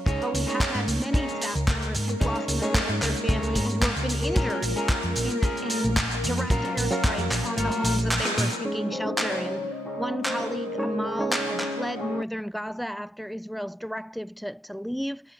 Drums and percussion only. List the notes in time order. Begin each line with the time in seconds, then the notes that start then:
0.06 kick, closed hi-hat, shaker
0.22 closed hi-hat
0.35 open hi-hat, shaker
0.49 closed hi-hat, shaker
0.60 kick, clap, closed hi-hat, shaker
0.75 closed hi-hat
0.88 open hi-hat, shaker
1.02 closed hi-hat, shaker
1.14 kick, closed hi-hat, shaker
1.29 closed hi-hat, shaker
1.41 open hi-hat, shaker
1.55 closed hi-hat, shaker
1.68 kick, clap, closed hi-hat, shaker
1.82 closed hi-hat, shaker
1.95 open hi-hat, shaker
2.09 closed hi-hat, shaker
2.21 kick, closed hi-hat, shaker
2.36 closed hi-hat
2.48 open hi-hat, shaker
2.63 shaker
2.75 kick, clap, closed hi-hat, shaker
2.89 closed hi-hat
3.02 clap, open hi-hat, shaker
3.17 closed hi-hat, shaker
3.29 kick, closed hi-hat, shaker
3.43 closed hi-hat, shaker
3.55 kick, open hi-hat, shaker
3.70 closed hi-hat, shaker
3.82 kick, clap, closed hi-hat, shaker
3.96 closed hi-hat, shaker
4.09 open hi-hat, shaker
4.23 closed hi-hat, shaker
4.36 kick, closed hi-hat, shaker
4.50 closed hi-hat
4.62 open hi-hat, shaker
4.77 closed hi-hat, shaker
4.89 kick, clap, closed hi-hat, shaker
5.03 closed hi-hat
5.16 open hi-hat, shaker
5.30 closed hi-hat, shaker
5.43 kick, closed hi-hat, shaker
5.57 closed hi-hat, shaker
5.70 open hi-hat, shaker
5.84 closed hi-hat, shaker
5.96 kick, clap, closed hi-hat, shaker
6.11 closed hi-hat, shaker
6.24 open hi-hat, shaker
6.38 closed hi-hat, shaker
6.50 kick, closed hi-hat, shaker
6.65 closed hi-hat
6.77 open hi-hat, shaker
6.92 closed hi-hat, shaker
7.04 kick, clap, closed hi-hat, shaker
7.18 closed hi-hat, shaker
7.31 clap, open hi-hat, shaker
7.45 closed hi-hat, shaker
7.58 closed hi-hat, shaker
7.72 closed hi-hat, shaker
7.85 open hi-hat, shaker
7.99 closed hi-hat, shaker
8.11 clap, closed hi-hat, shaker
8.25 cross-stick, closed hi-hat, shaker
8.38 cross-stick, open hi-hat, shaker
8.52 closed hi-hat, shaker
9.18 clap
10.25 clap
11.33 clap
11.60 clap